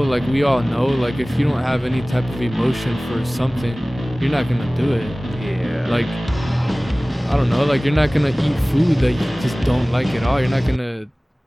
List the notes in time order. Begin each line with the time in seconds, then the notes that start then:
0.04 G1 E2 B2
0.22 E2 B2
0.44 B1 E2 B2
0.66 E2 B2
0.87 C2 E2 B2 E3
1.09 E2 B2
1.29 E1 E2 B2
1.49 E2 B2
1.69 G1 E2 B2
1.92 E2 B2
2.10 B1 E2 B2
2.32 E2 B2
2.53 A1 A2 E3 A3
2.72 A1 A2 E3 A3
2.92 E1 E2 B2 E3
3.13 E2 B2
3.35 G1 E2 B2
3.57 E2 B2
3.77 B1 E2 B2
3.98 E2 B2
4.21 C2 E2 B2 E3
4.39 E2 B2
4.60 E1 E2 B2
4.82 E2 B2
5.01 G1 E2 B2
5.23 E2 B2
5.42 B1 E2 B2
5.64 E2 B2
5.85 G1 G2 D3 G3
6.04 A1 A2 E3 A3
6.25 E1 E2 B2 E3, kick, crash
6.47 E2 B2, open hi-hat
6.68 G1 E2 B2, snare, open hi-hat
6.86 E2 B2, kick, open hi-hat
7.09 B1 E2 B2, open hi-hat
7.31 E2 B2, kick, open hi-hat
7.50 C2 E2 B2 E3, snare, open hi-hat
7.70 E2 B2, open hi-hat
7.92 E1 E2 B2, kick, open hi-hat
8.15 E2 B2, open hi-hat
8.33 G1 E2 B2
8.38 snare, open hi-hat
8.56 E2 B2, kick, open hi-hat
8.76 B1 E2 B2, open hi-hat
8.98 E2 B2, kick, open hi-hat
9.17 A1 A2 E3 A3, snare, open hi-hat
9.40 A1 A2 E3 A3, open hi-hat
9.60 E1 E2 B2 E3, kick, open hi-hat
9.81 E2 B2, open hi-hat
10.02 G1 E2 B2, snare, open hi-hat
10.23 E2 B2, kick, open hi-hat
10.44 B1 E2 B2, open hi-hat
10.66 E2 B2, kick, open hi-hat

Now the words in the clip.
like we all know, like if you don't have any type of emotion for something, you're not gonna do it. Yeah. Like, I don't know, like you're not gonna eat food that you just don't like at all. You're not gonna,